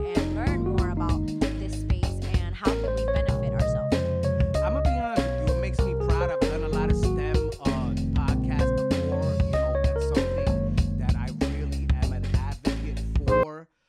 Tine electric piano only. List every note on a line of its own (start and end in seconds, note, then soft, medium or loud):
0.00 0.17 G#4 medium
0.17 0.49 D#4 medium
0.46 1.37 D#3 medium
0.46 1.37 G#3 soft
0.46 1.37 A#3 medium
0.46 0.67 F4 medium
0.66 0.70 F#4 medium
0.74 0.78 F#4 medium
0.79 0.87 F4 medium
0.97 1.87 D#4 medium
2.67 2.85 A#4 medium
2.84 2.87 C#5 medium
2.88 3.09 C5 medium
3.08 3.62 C#5 medium
3.29 4.19 C3 medium
3.29 4.18 C#3 medium
3.29 4.19 G#3 soft
3.62 3.93 D#5 medium
3.93 4.24 C5 medium
4.23 4.51 C3 medium
4.23 4.51 C#3 medium
4.23 4.51 G#3 soft
4.23 4.56 C#5 medium
4.55 4.86 D#5 loud
4.86 5.18 F5 loud
5.17 5.49 C#5 loud
5.49 5.63 C5 medium
5.79 6.00 A#4 medium
6.00 6.21 G#4 medium
6.21 6.42 C5 loud
6.41 6.70 A#4 medium
6.71 7.15 D#3 medium
6.71 7.16 F#3 soft
6.71 7.16 A#3 medium
6.71 7.05 G#4 medium
7.05 7.36 F#4 medium
7.35 7.49 A#4 medium
7.65 8.25 D#3 medium
7.65 8.25 A3 medium
7.65 8.26 C4 medium
8.28 9.18 C#3 medium
8.28 9.18 G#3 medium
8.28 9.19 C4 medium
8.61 9.14 C5 loud
9.12 9.55 C#5 medium
9.23 9.51 C3 medium
9.23 9.51 C#3 soft
9.23 9.51 G#3 soft
9.54 9.73 D#5 loud
9.75 9.96 C#5 loud
9.96 10.17 A#4 medium
10.17 10.38 C5 loud
10.38 10.67 C#5 medium
10.48 11.37 D#3 medium
10.48 11.38 G#3 soft
10.48 11.38 A#3 medium
13.27 13.43 F3 medium
13.27 13.43 A#3 medium
13.27 13.43 D#4 medium
13.27 13.43 G#4 medium